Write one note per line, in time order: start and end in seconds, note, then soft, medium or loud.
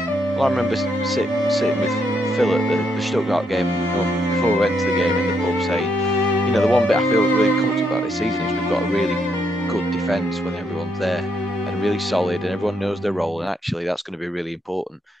0.08 1.27 G2 medium
0.08 1.23 C4 medium
0.08 2.40 D4 medium
0.08 0.88 D5 medium
0.87 1.25 C5 loud
1.25 3.49 A2 medium
1.25 2.37 C4 medium
1.25 1.84 D5 loud
1.83 2.03 C5 loud
2.02 2.41 B4 loud
2.39 2.77 C4 medium
2.39 3.48 C4 medium
2.39 3.13 A4 loud
2.76 3.14 B3 medium
3.13 3.49 C4 medium
3.50 4.65 F2 loud
3.50 4.62 C4 medium
3.50 4.62 D4 loud
3.50 4.22 F4 loud
4.27 4.65 C5 loud
4.63 5.79 F#2 medium
4.63 5.80 C4 medium
4.63 5.75 D4 medium
4.63 5.40 B4 loud
5.40 5.80 A4 loud
5.77 6.92 G2 medium
5.77 6.91 B3 medium
5.77 6.92 B3 medium
5.77 6.55 G4 loud
6.54 6.92 D5 loud
6.89 8.09 C3 medium
6.89 8.10 C4 medium
6.89 8.11 D#4 medium
6.89 7.72 C5 loud
7.71 8.11 D#4 medium
8.09 10.63 F2 medium
8.09 9.35 D4 medium
8.09 9.73 D4 medium
8.09 8.90 F4 loud
8.92 9.35 C5 loud
9.33 10.67 C4 medium
9.33 10.22 A#4 medium
9.77 10.69 C4 medium
10.20 10.66 G#4 medium
10.67 13.14 G2 medium
10.67 13.19 B3 medium
10.67 12.70 B3 medium
10.67 12.92 G4 medium
13.39 13.47 C3 medium
13.39 13.47 D#3 medium
13.39 13.47 C4 medium
13.39 13.47 D4 medium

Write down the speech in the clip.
Well, I remember sit, sitting with Phil at the, the Stuttgart game um, before we went to the game in the pub saying, you know, the one bit I feel really comfortable about this season is we've got a really good defence when everyone's there and really solid and everyone knows their role. And actually, that's going to be really important.